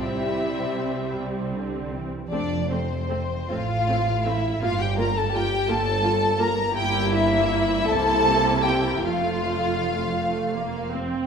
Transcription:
<<
  \new Staff \with { instrumentName = "Violin section" } { \time 6/8 \key f \major \tempo 4. = 53 e''4. r4. | d''8 c''4 f''4 e''8 | f''16 g''16 bes''16 a''16 g''8 a''4 bes''8 | g''8 e''4 a''4 g''8 |
f''2~ f''8 r8 | }
  \new Staff \with { instrumentName = "Violin section" } { \time 6/8 \key f \major e'4. r4. | d'8 c'4 f'4 e'8 | f'16 g'16 bes'16 a'16 g'8 a'4 bes'8 | g'8 e'4 a'4 g'8 |
f'2~ f'8 r8 | }
  \new Staff \with { instrumentName = "Viola section" } { \time 6/8 \key f \major <g c'>2~ <g c'>8 r8 | <a c'>8 <a c'>8 <a c'>8 <a c'>8 <a c'>8 <a c'>8 | <bes f'>8 <bes f'>8 <bes f'>8 <bes f'>8 <bes f'>8 <bes f'>8 | <bes e'>4. <bes e'>4. |
<a f'>4. a8 bes8 c'8 | }
  \new Staff \with { instrumentName = "Cello section" } { \clef bass \time 6/8 \key f \major c4. c8 d8 e8 | f,4. a,4. | g,4. g,4. | g,4. c4. |
f,2~ f,8 r8 | }
  \new Staff \with { instrumentName = "Double bass section" } { \clef bass \time 6/8 \key f \major c,2~ c,8 r8 | f,,4. a,,4. | g,,4. g,,4. | g,,4. c,4. |
f,,2~ f,,8 r8 | }
>>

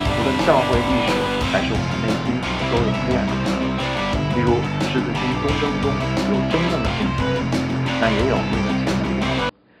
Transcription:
<<
  \new Staff \with { instrumentName = "Overdriven electric guitar" } { \time 4/4 \key c \lydian \tempo 4 = 177 <d' d''>4 <d' d''>2 <b b'>8 <b b'>8 | <c' c''>8 <g' g''>8 <f' f''>8 <f' f''>4 r8 <f' f''>8 <e' e''>8 | <e' e''>4. <c' c''>4. <d' d''>8 <d' d''>8 | <e' e''>8 <b' b''>8 <a' a''>8 <a' a''>4 r8 <a' a''>8 <g' g''>8 |
<g' g''>4. <e' e''>4. <e' e''>8 <e' e''>8 | <f' f''>8 <c'' c'''>8 <b' b''>8 r4. <d' d''>8 <d' d''>8 | <e' e''>8 <a' a''>8 <g' g''>8 r4. <c' c''>8 <b b'>8 | }
  \new Staff \with { instrumentName = "Distorted electric guitar" } { \clef bass \time 4/4 \key c \lydian <g, d g>8 <g, d g>8 <g, d g>8 <g, d g>8 <g, d g>8 <g, d g>8 <g, d g>8 <g, d g>8 | <f, c f>8 <f, c>8 <f, c>8 <f, c>8 <f, c>8 <f, c>8 <f, c f>8 <c g c'>8 | <c g>8 <c g>8 <c g>8 <c g>8 <c g>8 <c g>8 <c g c'>8 <g, d g>8 | <g, d>8 <g, d>8 <g, d>8 <g, d>8 <g, d>8 <g, d>8 <g, d g>8 <g, d>8 |
<c g c'>8 <c g>8 <c g>8 <c g>8 <c g>8 <c g>8 <c g c'>8 <c g>8 | <f, c f>8 <f, c>8 <f, c>8 <f, c>8 <f, c>8 <f, c>8 <f, c f>8 <c g c'>8 | <c g>8 <c g>8 <c g>8 <c g>8 <c g>8 <c g>8 <c g c'>8 <g, d g>8 | }
  \new Staff \with { instrumentName = "Distorted electric guitar" } { \clef bass \time 4/4 \key c \lydian <g, d g>8 <g, d g>8 <g, d g>8 <g, d g>8 <g, d g>8 <g, d g>8 <g, d g>8 <g, d g>8 | <f, c f>8 <f, c>8 <f, c>8 <f, c>8 <f, c>8 <f, c>8 <f, c f>8 <c g c'>8 | <c g>8 <c g>8 <c g>8 <c g>8 <c g>8 <c g>8 <c g c'>8 <g, d g>8 | <g, d>8 <g, d>8 <g, d>8 <g, d>8 <g, d>8 <g, d>8 <g, d g>8 <g, d>8 |
<c g c'>8 <c g>8 <c g>8 <c g>8 <c g>8 <c g>8 <c g c'>8 <c g>8 | <f, c f>8 <f, c>8 <f, c>8 <f, c>8 <f, c>8 <f, c>8 <f, c f>8 <c g c'>8 | <c g>8 <c g>8 <c g>8 <c g>8 <c g>8 <c g>8 <c g c'>8 <g, d g>8 | }
  \new Staff \with { instrumentName = "Picked electric bass" } { \clef bass \time 4/4 \key c \lydian g,,8 e,8 g,,8 g,,8 g,,8 g,,8 g,,8 g,,8 | f,,8 c,8 f,,8 f,,8 f,,8 f,,8 b,,8 c,8 | c,8 g,,8 c,8 c,8 c,8 c,8 c,8 g,,8 | g,,8 d,8 g,,8 g,,8 g,,8 g,,8 g,,8 b,,8 |
c,8 g,,8 c,8 c,8 c,8 c,8 c,8 c,8 | f,,8 c,8 f,,8 f,,8 f,,8 f,,8 f,,8 c,8 | c,8 g,,8 c,8 c,8 c,8 c,8 c,8 g,,8 | }
  \new DrumStaff \with { instrumentName = "Drums" } \drummode { \time 4/4 <hho bd>4 <hho sn>4 <hho bd>8 bd8 <hho sn>4 | <cymc bd>8 cymc8 <cymc bd>8 cymc8 <cymc sn>8 cymc8 cymc8 cymc8 | <cymc bd>8 cymc8 <cymc bd>8 cymc8 <cymc sn>8 cymc8 cymc8 cymc8 | <cymc bd>8 cymc8 <cymc bd>8 cymc8 <cymc sn>8 cymc8 cymc8 cymc8 |
<cymc bd>8 cymc8 <cymc bd>8 cymc8 <cymc sn>8 cymc8 cymc8 sn8 | <cymc bd>8 cymc8 <cymc bd>8 cymc8 <cymc sn>8 cymc8 cymc8 cymc8 | <cymc bd>8 cymc8 <cymc bd>8 cymc8 <cymc sn>8 cymc8 cymc8 cymc8 | }
>>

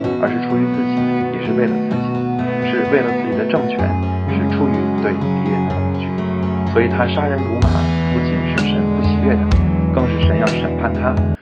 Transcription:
<<
  \new Staff \with { instrumentName = "Steel-string acoustic guitar" } { \time 4/4 \key e \mixolydian \tempo 4 = 64 <b, fis'>16 b16 a16 b16 dis16 fis'16 b16 fis'16 <b, fis'>16 b16 a16 b16 dis16 fis'16 b16 fis'16 | <fis, gis'>16 cis'8 cis'16 fis16 gis'16 cis'16 gis'16 <fis, gis'>16 cis'16 a16 cis'16 fis16 gis'16 cis'16 gis'16 | e,8 d'8 gis8 d'8 e8 e'8 d'8 gis8 | }
  \new Staff \with { instrumentName = "Cello" } { \clef bass \time 4/4 \key e \mixolydian r8 b4 a8 r8 b4 a8 | r8 gis4 fis8 fis4. r8 | e4 gis4 fis8 e4 r8 | }
  \new Staff \with { instrumentName = "Analog synth pad" } { \clef bass \time 4/4 \key e \mixolydian r1 | r1 | <e, d gis>1 | }
  \new Staff \with { instrumentName = "Grand piano" } { \clef bass \time 4/4 \key e \mixolydian b,8 fis8 b,8 fis8 b,2 | fis,8 cis8 fis8 cis8 fis,2 | e,8 b,8 d4 e,4 b,4 | }
  \new DrumStaff \with { instrumentName = "Drums" } \drummode { \time 4/4 r4 r4 r4 r4 | r4 r4 r4 r4 | <cymc bd tomfh>4 ss8 tomfh8 <bd tomfh>8. tomfh16 ss8. tomfh16 | }
>>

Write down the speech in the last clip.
而是出于自己，也是为了自己，是为了自己的政权，是出于对敌人的恐惧。所以他杀人如麻，不仅是神不喜悦的，更是神要审判他、